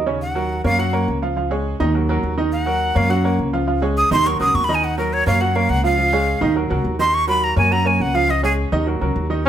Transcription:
Already playing: D#2
0.06 C#3 C#4 C#5
0.22 F#5
0.35 F#3 F#4 A#4
0.64 F#2 A#3 A#4 C#5 F5
0.79 F#3 F#4 F#5
0.93 A#3 A#4 C#5
1.08 C#2
1.22 F3 F4 F5
1.36 F3 F4 F5
1.51 G#3 G#4 C#5
1.80 D#2 D#3 D#4 D#5
1.94 F#3 F#4 A#4
2.09 F#3 F#4 A#4
2.23 D#2
2.37 D#3 D#4 D#5
2.52 F#5
2.66 F#3 F#4 A#4
2.95 F#2 A#3 A#4 C#5 F5
3.10 F#3 F#4 F#5
3.24 A#3 A#4 C#5
3.39 C#2
3.53 F3 F4 F5
3.67 F3 F4 F5
3.82 G#3 G#4 C#5
3.97 D#6
4.11 D#2 D#3 D#4 D#5 C6
4.26 F#3 F#4 A#4 C#6
4.40 C#2 F#3 F#4 A#4 D#6
4.54 D#2 C#6
4.64 B5
4.69 D#3 D#4 D#5
4.75 G#5
4.84 F#5
4.98 F#3 F#4 A#4
5.13 C#5
5.26 F#2 A#3 A#4 C#5 F5
5.41 F#3 F#4 F#5
5.55 A#3 A#4 C#5 F5
5.69 C#2 F#5
5.84 F3 F4 F5
5.98 F3 F4 F5
6.13 G#3 G#4 C#5
6.41 D#2 D#3 D#4 D#5
6.56 F#3 F#4 A#4
6.70 C#2 F#3 F#4 A#4
6.84 D#2
6.99 D#3 D#4 D#5 C6
7.14 C#6
7.27 F#3 F#4 A#4 B5
7.44 A#5
7.56 F#2 A#3 A#4 C#5 G#5
7.71 F#3 F#4 F#5 A#5
7.85 A#3 A#4 C#5 G#5
8.00 C#2 F#5
8.14 F3 F4 F5
8.28 F3 F4 D#5 F5
8.43 G#3 G#4 C#5
8.72 D#2 D#3 D#4 D#5
8.87 F#3 F#4 A#4
9.01 C#2 F#3 F#4 A#4
9.16 D#2
9.30 D#3 D#4 D#5

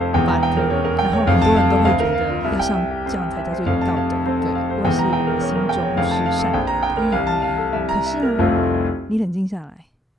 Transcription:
Already playing: F1 F2 C4 A4 F5 A5
0.00 C5
0.13 E1 E2 G5
0.28 A#5
0.43 G5
0.57 A#4
0.70 C#4 C#5
0.84 A#4
0.99 G5
1.13 C#5
1.26 F1 F2 F5
1.41 A5
1.56 F5
1.70 A4
1.85 D2 F5
2.00 A#4
2.14 F5
2.29 F4
2.44 C2 E5
2.59 G5
2.75 E5
2.91 G4
3.06 C4 C5
3.21 G4
3.36 E5
3.52 C5
3.65 F1 F2 F5
3.81 A5
3.96 F5
4.11 A4
4.26 C4 C5
4.40 A4
4.55 F5
4.70 C5
4.83 E1 E2 G5
4.99 A#5
5.13 G5
5.27 A#4
5.41 C#4 C#5
5.55 A#4
5.69 G5
5.83 C#5
5.96 F1 F2 F5
6.11 A5
6.26 F5
6.39 A4
6.53 A#1 G5
6.67 A#5
6.83 G5
6.97 A#4
7.12 C2 F5
7.27 A5
7.42 F5
7.57 A4
7.73 C2 E5
7.89 A#5
8.06 E5
8.23 A#4
8.38 F1 C2 F3 A3 C4 F4

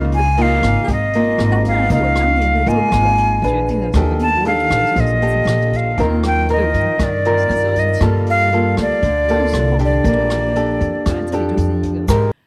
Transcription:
Already playing: C#2 C#3 A#3 D#4 F4
0.12 G#5, closed hi-hat
0.37 A#3 D#4 F4, closed hi-hat
0.42 F5
0.62 G#1, kick, cross-stick, closed hi-hat
0.88 G#1 G#3, kick, closed hi-hat
0.92 D#5
1.13 A#3 D#4 F4, closed hi-hat
1.38 G#1, cross-stick, closed hi-hat
1.65 F5, kick, closed hi-hat
1.90 C#2 C#3 A#3 D#4 F4 F5, kick, closed hi-hat
2.15 cross-stick, closed hi-hat
2.41 closed hi-hat
2.66 G#1 A#3 D#4 F4 G#5, kick, closed hi-hat
2.91 G#1 G#3, kick, cross-stick, closed hi-hat
3.18 closed hi-hat
3.42 A#1 D4 G#4 B4, closed hi-hat
3.68 kick, closed hi-hat
3.94 D#2 D#3 D4 G4 A4, kick, cross-stick, closed hi-hat
4.19 A5, closed hi-hat
4.45 D4 G4 A4 F5, closed hi-hat
4.70 A#1, kick, cross-stick, closed hi-hat
4.96 A#1 A#2, kick, closed hi-hat
5.00 D#5
5.22 G4 A4, closed hi-hat
5.45 A#1, cross-stick, closed hi-hat
5.73 F5, kick, closed hi-hat
5.98 D#2 D#3 C4 F4 A#4, kick, closed hi-hat
6.23 G5, cross-stick, closed hi-hat
6.48 C4 F4 A#4 D#5, closed hi-hat
6.74 G2, kick, closed hi-hat
6.99 G2 D#3, kick, cross-stick, closed hi-hat
7.03 D5
7.25 C4 F4 A#4, closed hi-hat
7.49 G2, closed hi-hat
7.76 D#5, kick, closed hi-hat
8.01 G2 G3 A#3 F4 A4, kick, cross-stick, closed hi-hat
8.26 F5, closed hi-hat
8.52 A#3 F4 A4, closed hi-hat
8.77 D2, kick, cross-stick, closed hi-hat
8.82 D5
9.02 D2 D3, kick, closed hi-hat
9.28 A#3 F4 A4, closed hi-hat
9.53 C2, cross-stick, closed hi-hat
9.79 D4 G4 A4, kick, closed hi-hat
9.85 D5
10.04 A#1 A#3, kick, closed hi-hat
10.30 cross-stick, closed hi-hat
10.55 D4 G4 A4, closed hi-hat
10.81 F2, kick, closed hi-hat
11.06 F2 F3, kick, cross-stick, closed hi-hat
11.32 D4 G4 A4, closed hi-hat
11.57 F2, closed hi-hat
11.83 kick, closed hi-hat
12.08 G#2 G#3 C4 G4 A#4, kick, cross-stick, closed hi-hat, shaker

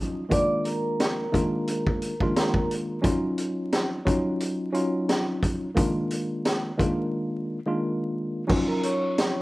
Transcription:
Already playing: F#3 C#4 D#4 F4
0.29 D#3 G#3 A#3 D4 F4 D5 D6, kick, closed hi-hat
0.64 A#4 A#5, closed hi-hat
1.00 snare, closed hi-hat
1.32 D#3 G#3 A#3 D4 F4, kick, closed hi-hat
1.68 closed hi-hat
1.87 kick
2.02 closed hi-hat
2.20 D#3 G#3 A#3 D4 F4, kick
2.36 A#4 A#5, snare, closed hi-hat
2.54 kick
2.71 closed hi-hat
3.02 F#3 C#4 D#4 F4, kick, closed hi-hat
3.38 closed hi-hat
3.72 snare, closed hi-hat
4.05 F#3 C#4 D#4 F4, kick, closed hi-hat
4.40 closed hi-hat
4.72 F#3 C#4 D#4 F4, closed hi-hat
5.09 snare, closed hi-hat
5.43 kick, closed hi-hat
5.75 D#3 G#3 A#3 D4 F4, kick, closed hi-hat
6.10 closed hi-hat
6.45 snare, closed hi-hat
6.77 D#3 G#3 A#3 D4 F4, kick, closed hi-hat
7.66 D#3 G#3 A#3 D4 F4
8.47 F#3 C#4 D#4 F4, kick, crash
8.68 A#4 A#5
8.83 C#5 C#6, closed hi-hat
9.18 snare, closed hi-hat

